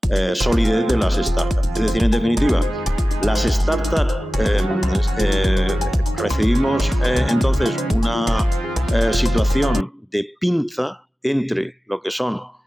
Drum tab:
HH |xx-xxx-xxxxxxxxx|xx-xxx-xxxxxxxxx|xx-xxx-xxxxxxxxx|xxxxxx-xxxxxxxxx|
BD |o---o---o---o---|o---o---o---o---|o---o---o---o---|o---o---o---o---|

HH |xx-xxx-xxxxxxxxx|
BD |o---o---o---o---|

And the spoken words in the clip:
solidez de las startups. Es decir, en definitiva, las startups em, recibimos entonces una situación de pinza entre lo que son